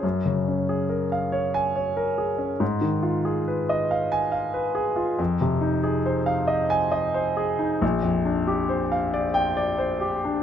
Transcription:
\new Staff \with { instrumentName = "Grand piano" } { \time 6/8 \key aes \dorian \tempo 4. = 46 << { r4. r16 aes''8 r8. | r4. r16 aes''8 r8. | \key f \dorian r4. r16 aes''8 r8. | r4. r16 g''8 r8. | } \\ { ges,16 des16 des'16 aes'16 bes'16 f''16 des''8 des''16 bes'16 aes'16 des'16 | aes,16 ees16 f'16 aes'16 ces''16 ees''16 f''8 f''16 ces''16 aes'16 f'16 | f,16 c16 ees'16 aes'16 c''16 f''16 ees''8 ees''16 c''16 aes'16 ees'16 | bes,,16 f,16 d'16 g'16 c''16 f''16 d''8 d''16 c''16 g'16 d'16 | } >> }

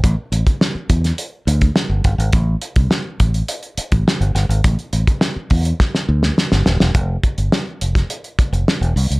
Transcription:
<<
  \new Staff \with { instrumentName = "Fingered electric bass" } { \clef bass \time 4/4 \key c \lydian \tempo 4 = 104 a,,16 r16 a,,16 r8. e,8 r8 d,8 r16 g,,16 g,,16 gis,,16 | a,,8 r16 c,16 r8 a,,8 r8. a,,16 r16 g,,16 g,,16 gis,,16 | a,,16 r16 a,,16 r8. e,8 r8 d,8 r16 g,,16 dis,,16 e,,16 | f,,8 r16 g,,16 r8 f,,8 r8. f,,16 r16 e,,16 c,16 cis,16 | }
  \new DrumStaff \with { instrumentName = "Drums" } \drummode { \time 4/4 <hh bd>8 hh16 <hh bd>16 sn8 <hh bd>16 <hh sn>16 hh8 hh16 <hh bd>16 sn8 <hh bd>16 hh16 | <hh bd>8 hh16 <hh bd>16 sn8 <hh bd>16 hh16 hh16 hh16 hh16 <hh bd>16 sn16 hh16 <hh sn>16 hh16 | <hh bd>16 hh16 hh16 <hh bd>16 sn8 <hho bd>16 hh16 <bd sn>16 sn8 sn16 sn16 sn16 sn16 sn16 | <hh bd>8 <hh bd>16 hh16 sn8 hh16 <hh bd sn>16 hh16 hh16 <hh bd>16 hh16 sn16 hh16 hho16 hh16 | }
>>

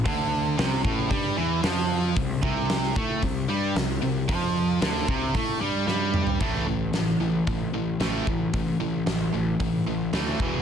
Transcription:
<<
  \new Staff \with { instrumentName = "Distorted electric guitar" } { \clef bass \time 4/4 \key a \minor \tempo 4 = 113 d4 c8 a,8 g8 e8 f4 | c8 c4 a8 c8 g8 c8 c8 | f4 d8 c8 a8 g8 g4 | <a, e a>8 <a, e>8 <a, e>8 <a, e>8 <a, e>8 <a, e>8 <a, e a>8 <a, e>8 |
<a, e>8 <a, e>8 <a, e>8 <a, e>8 <a, e>8 <a, e>8 <a, e a>8 <e, b, e>8 | }
  \new Staff \with { instrumentName = "Overdriven electric guitar" } { \clef bass \time 4/4 \key a \minor d4 c8 a,8 g8 e8 f4 | c8 c4 a8 c8 g8 c8 c8 | f4 d8 c8 a8 g8 g4 | <a, e a>8 <a, e>8 <a, e>8 <a, e>8 <a, e>8 <a, e>8 <a, e a>8 <a, e>8 |
<a, e>8 <a, e>8 <a, e>8 <a, e>8 <a, e>8 <a, e>8 <a, e a>8 <e, b, e>8 | }
  \new Staff \with { instrumentName = "Picked electric bass" } { \clef bass \time 4/4 \key a \minor d,4 c,8 a,,8 g,8 e,8 f,4 | c,8 c,4 a,8 c,8 g,8 c,8 c,8 | f,4 d,8 c,8 a,8 g,8 g,4 | a,,8 a,,8 a,,8 a,,8 a,,8 a,,8 a,,8 a,,8 |
a,,8 a,,8 a,,8 a,,8 a,,8 a,,8 d,8 e,,8 | }
  \new DrumStaff \with { instrumentName = "Drums" } \drummode { \time 4/4 <hho bd>4 <hho sn>16 sn16 bd8 <hho bd>4 <hho sn>4 | <hho bd>8 bd8 <hho sn>16 sn16 <bd sn>8 <hho bd>4 <hho sn>4 | <hho bd>4 <hho sn>8 bd8 <hho bd>4 sn8 toml16 tomfh16 | <hho bd>4 <hho sn>4 <hho bd>4 <hho sn>8 bd8 |
<hho bd>4 <hho sn>4 <hho bd>4 <hho sn>8 bd8 | }
>>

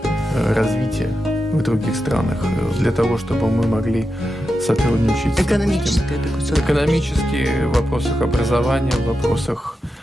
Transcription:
<<
  \new Staff \with { instrumentName = "Nylon-string guitar" } { \time 4/4 \key des \major \tempo 4 = 101 aes'4 ees'4 ees'4 c'8. r16 | aes'4 ges'8 des'2 bes'8 | aes'8 aes'4 f'2 bes'8 | aes'8 aes'4 f'2 bes'8 | }
  \new Staff \with { instrumentName = "Steel-string acoustic guitar" } { \time 4/4 \key des \major <aes, ees aes c' ees' aes'>8 <aes c' ees' aes'>8 <aes c' ees' aes'>8 <aes c' ees' aes'>4. <aes c' ees' aes'>8 <aes c' ees' aes'>8 | <ges des' ges' bes'>8 <des' ges' bes'>8 <ges des' ges' bes'>8 <des' ges' bes'>4. <ges des' ges' bes'>8 <des' ges' bes'>8 | <des aes des' f' aes'>8 <des' f' aes'>4. <des aes des' f' aes'>8 <des' f' aes'>8 <aes des' f' aes'>4 | <des aes des' f' aes'>2 <des aes des' f' aes'>8 <des' f' aes'>8 <aes des' f' aes'>8 <des' f' aes'>8 | }
  \new Staff \with { instrumentName = "Fingered electric bass" } { \clef bass \time 4/4 \key des \major aes,,4. aes,,2 f,,8 | ges,,4. ges,,2~ ges,,8 | des,8. c,16 des,4 des,4 c,8 c,8 | des,8. ees,16 des,4 des,4 c,8 ges,,8 | }
  \new DrumStaff \with { instrumentName = "Drums" } \drummode { \time 4/4 r4 r4 r4 r4 | r4 r4 r4 r4 | <cymc bd>8 tamb8 <hc bd>8 tamb8 bd8 tamb8 <hc bd>8 tamb8 | bd8 tamb8 <hc bd>8 tamb8 bd8 tamb8 <hc bd>8 tamb8 | }
>>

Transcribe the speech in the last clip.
развития в других странах, для того, чтобы мы могли сотрудничать. Экономическое допустим, Экономические в вопросах образования, в вопросах